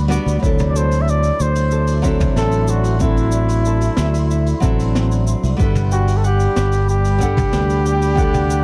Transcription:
Already playing: D2 G3 F#4 B4 D5 B5
0.08 G3 B3 D4 F#4 D5, shaker
0.26 D2, open hi-hat, shaker
0.40 D2 F#3 C4 D4 E4 F#4 E5 C6, kick, shaker
0.45 A4
0.59 mid tom, open hi-hat, shaker
0.69 D5
0.75 A4 C5, shaker
0.91 open hi-hat, shaker
1.02 E5
1.08 D5, shaker
1.23 open hi-hat, shaker
1.40 D2 C5, shaker
1.55 open hi-hat, shaker
1.71 A4, shaker
1.87 open hi-hat, shaker
2.02 F#3 C4 D4 E4 E5, kick, shaker
2.07 A4
2.20 kick, mid tom, open hi-hat, shaker
2.36 A1 E4 A4, snare, shaker
2.52 open hi-hat, shaker
2.68 F#4 A4, shaker
2.84 open hi-hat, shaker
2.99 F#3 C4 D4 E4, kick, shaker
3.04 A4
3.17 open hi-hat, shaker
3.32 shaker
3.48 open hi-hat, shaker
3.65 A4, shaker
3.81 open hi-hat, shaker
3.97 D2 E5, snare, shaker
4.14 open hi-hat, shaker
4.31 E4, shaker
4.46 open hi-hat, shaker
4.60 A1 F#3 C4 D4 A4, kick, mid tom, shaker
4.64 E4 A4
4.80 open hi-hat, shaker
4.95 snare, shaker
5.11 open hi-hat, shaker
5.27 shaker
5.44 C2, open hi-hat, shaker
5.57 G1 G3 B3 D4 B4 D5 B5, kick, shaker
5.62 A4
5.75 mid tom, open hi-hat, shaker
5.92 F#4 G5, shaker
6.08 open hi-hat, shaker
6.17 A4
6.24 G4 F#5, shaker
6.40 open hi-hat, shaker
6.56 G1 B4, snare, shaker
6.72 open hi-hat, shaker
6.89 G4, shaker
7.05 open hi-hat, shaker
7.18 G3 B3 D4 F#5, kick, shaker
7.23 A4
7.37 kick, mid tom, open hi-hat, shaker
7.53 D2 B4, snare, shaker
7.70 open hi-hat, shaker
7.86 G5, shaker
8.02 open hi-hat, shaker
8.14 G3 B3 D4 F#5, kick, shaker
8.20 A4
8.34 mid tom, open hi-hat, shaker
8.50 B4, shaker

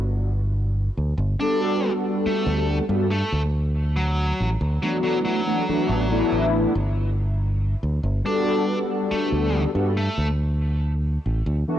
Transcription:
Already playing: G1
0.97 D2
1.18 G1
1.39 G3 B3 D4 F#4 A4
2.26 A3, muted fingered electric bass stroke
2.47 D2
2.88 G2 G3 B3 D4 F#4 A4
3.11 A3
3.32 D2
3.96 F#3
4.40 A1
4.61 D2
4.82 E3 F#3 A3 B3 D4 F#4
5.03 F#3
5.25 F#3
5.46 E3 A3 B3 D4 F#4
5.68 E3 A3 B3 D4 F#4, muted fingered electric bass stroke
5.89 A1
6.11 E3 A3 B3 D4 E4
6.32 A1
6.75 G1
7.83 D2
8.03 G1
8.24 G3 B3 D4 F#4 A4
9.11 A3, muted fingered electric bass stroke
9.32 D2
9.74 G2 G3 B3 D4 F#4 A4
9.97 A3
10.18 D2
11.26 A1
11.46 D2
11.68 E3 A3 B3 D4 F#4

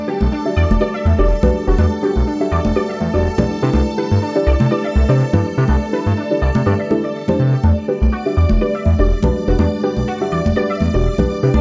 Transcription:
Already playing: D4 A4 B4 E5 A5
0.07 D4 F#4 G4 B4
0.21 B1, high conga
0.32 D4
0.45 D4 F#4 G4 E5
0.53 E2 G3 D5 F#5
0.70 E1, high conga
0.80 D4 F#4 G4 B4 D5
0.94 E5
1.05 E2, high conga
1.18 E1 D4 F#4 G4 D5
1.43 B1 D4 F#4 G4 B4, high conga, low conga
1.67 E1 D4 F#4 G4 B4
1.78 E2 D4, high conga
2.02 D4 F#4 G4 B4
2.16 B1, high conga
2.27 D4
2.40 D4 F#4 G4 E5
2.52 E2 D5
2.65 E1, high conga
2.76 D4 F#4 G4 B4 D5
2.89 E5
3.00 E2, high conga
3.13 E1 D4 F#4 G4 D5
3.38 B1 D4 E4 G4 B4, high conga, low conga
3.62 C3 D4 E4 G4 B4
3.73 C2 D4, high conga
3.98 D4 E4 G4 B4
4.11 G2, high conga
4.22 D4
4.35 D4 E4 G4 D5
4.47 C2 D5
4.57 C3 E5, high conga
4.71 D4 E4 G4 B4 D5
4.84 E5
4.95 C2, high conga
5.09 C3 D4 E4 G4 C5 D5
5.33 G2 D4 E4 G4 B4, high conga, low conga
5.57 C3 D4 E4 G4 B4
5.68 C2 D4, high conga
5.93 D4 E4 G4 B4
6.06 G2, high conga
6.17 D4
6.30 D4 E4 G4 D5
6.42 C2 D5
6.55 C3, high conga
6.66 G2 D4 E4 G4 B4 D5
6.80 E5
6.90 D4 E4 G4 A4, high conga
7.04 D5
7.28 D4 E4 G4 C5, high conga, low conga
7.39 C3
7.53 G4
7.63 E2 D4 D5 D6, high conga
7.88 D4 F#4 G4 B4
8.02 B1, high conga
8.12 F#4
8.24 G3 D4 F#4 G4 E5
8.37 E2 D5
8.49 E1, high conga
8.61 D4 F#4 G4 B4 D5
8.66 F#5
8.75 E5
8.85 E2, high conga
8.99 E1 D4 F#4 G4 D5
9.23 B1 D4 F#4 G4 B4, high conga, low conga
9.48 E1 D4 F#4 G4 B4
9.59 E2 D4, high conga
9.83 D4 F#4 G4 B4
9.97 B1, high conga
10.08 F#4
10.21 D4 F#4 G4 E5
10.32 E2 D5
10.45 E1, high conga
10.56 D4 F#4 G4 B4 D5
10.70 E5
10.81 E2, high conga
10.94 E1 D4 F#4 G4 D5
11.18 B1 D4 E4 G4 B4, high conga, low conga
11.43 C3 D4 E4 G4 B4
11.54 C2 D4, high conga

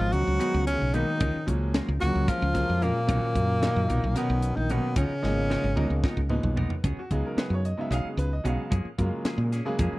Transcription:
Already playing: B2 D#3 F3 F#3 G#3 D#4 F4
0.00 G#1
0.13 C#2 F#3 F#4, closed hi-hat
0.27 C#2
0.39 B2 D#3 F#3 G#3 B3 D#4 F#4 B4, closed hi-hat
0.54 C#2
0.67 C#3 C#4, closed hi-hat
0.82 B1
0.93 B2 D#3 F#3 G#3 A#3 D#4 F#4 B4, closed hi-hat
1.20 C#2 G#3 C#4 F4 A#4, kick, closed hi-hat
1.36 muted fretless electric bass stroke
1.46 C#2 A#2 F3 F#3 G#3 C#4, kick, closed hi-hat
1.74 G#3 C#4 F4 A#4, snare, closed hi-hat
1.88 C#2
1.99 C#2 A#2 F3 F#3 G#3 A#3 F#4, closed hi-hat
2.03 F#3
2.15 C#2
2.28 F3 G#3 C#4 F4 A#4, kick, snare, closed hi-hat
2.42 C#2
2.53 A#2 F3 F#3 G#3 A#3, kick, snare, closed hi-hat
2.69 F2
2.82 A#2 G#3 A#3 C#4 F4 A#4, closed hi-hat
3.07 B1 A#2 D#3 F#3 A#3 B3 C#4 D#4 A#4, kick, closed hi-hat
3.35 F#2, kick, closed hi-hat
3.61 A#2 D#3 F#3 A#3 B3 D#4 A#4, snare, closed hi-hat
3.76 F#2
3.89 B1 B3 D#4 A#4, closed hi-hat
4.04 B1
4.15 B2 D#3 F#3 B3 C#4 D#4 A#4, snare, closed hi-hat
4.30 B1
4.42 closed hi-hat
4.56 A#1 D#3 D#4
4.69 B2 D#3 F#3 A#3 B3 C#4 D#4 A#4, closed hi-hat
4.96 C#2 C#3 F3 B3 C#4 D#4 A#4, kick, closed hi-hat
5.10 muted fretless electric bass stroke
5.22 G#1 B2 F3 G#3 A#3 D#4, snare
5.50 F3 B3 D#4 A#4, snare
5.64 G#1
5.75 C#2 B2 F3 G#3 A#3 B3 D#4 A#4, mid tom
5.90 C#2
6.04 F3 B3 D#4 A#4, kick, snare
6.17 C#2, kick
6.29 A#2 B2 F3 G#3 D#4 B4, mid tom
6.43 B1, floor tom
6.56 F3 B3 D#4 A#4, floor tom
6.70 floor tom
6.84 C#2 F#3 B3 C#4 G#4, kick, closed hi-hat
6.97 F#4, muted fretless electric bass stroke
7.11 C#2 C#3 F#3 G#3 B3 D#4 G#4, kick, closed hi-hat
7.26 A#4
7.37 F#3 B3 C#4 G#4 B4, muted fretless electric bass stroke, snare, closed hi-hat
7.50 F#2 C#5
7.65 D#5, closed hi-hat
7.77 C#3 F#3 G#3 B3 D#4 E5
7.91 B1 F#3 B3 C#4 G#4 F5, snare, closed hi-hat
8.05 G#4, muted fretless electric bass stroke
8.17 C#2 B4, closed hi-hat
8.33 D#5
8.44 B1 C#3 F#3 G#3 B3 C#4 F#4 G#4 F5, closed hi-hat
8.70 F#2 F3 A#3 C#4 G#4, kick, closed hi-hat
8.85 muted fretless electric bass stroke
8.98 F#2 C#3 F#3 G#3 A#3 F4, kick, closed hi-hat
9.25 F3 A#3 C#4 G#4, muted fretless electric bass stroke, snare, closed hi-hat
9.38 A#2
9.52 A#3 C#4 G#4, snare, closed hi-hat
9.65 C#3 F#3 G#3 A#3 G#4
9.79 F2 F3 A#3 C#4 G#4, kick, closed hi-hat
9.93 muted fretless electric bass stroke

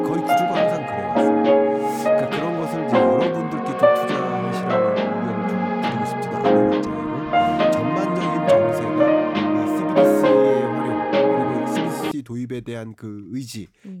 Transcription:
Already playing: A#1 A#3 C4 C#4 D#4 G#4
0.29 F5
0.54 C2 D#5, snare, hi-hat pedal
1.15 A#3 C#4 D#4 G#4, snare
1.43 C#2 C#5, brush sweep, snare
1.48 G#4
2.05 D#5
2.31 A#1, snare, hi-hat pedal
2.92 A#3 C4 E4 F#4 C5, snare
2.97 F#4
3.20 G#1 F#3 G#3 F#4, brush sweep, snare
3.80 D5, muted upright bass stroke
4.07 B1, snare, hi-hat pedal
4.38 G#1
4.66 F#1, snare
4.70 C5 E5
4.95 G#1 G#4, brush sweep, snare
5.81 C2, snare, hi-hat pedal
6.44 G#3 C4 D#4 F4, snare
6.69 C#2 D#3 D#4 F4, brush sweep, snare
7.33 F5
7.58 F2 D#5, snare, hi-hat pedal
8.20 snare
8.46 G2 C#5, brush sweep, snare
8.51 F4
9.00 D5
9.07 D#5
9.35 G#2, snare, hi-hat pedal
9.95 G#3 C#4 D#4 F4 C#5, snare
10.21 A#2 C3 A#3 G#4 C5, brush sweep, snare
10.29 G#4
11.12 C3 C#5, snare, hi-hat pedal
11.17 G#4
11.75 snare
12.02 G2 D#3 G4, brush sweep, snare

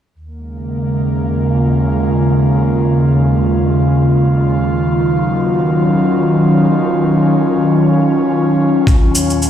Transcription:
0.15 D#2
0.26 A#3
0.38 C#3 G#3
1.15 F4
4.52 D#3
4.90 F#3
5.23 C#4
8.87 D#2, kick, shaker
9.09 A#2
9.15 shaker
9.30 G#3, shaker
9.42 shaker

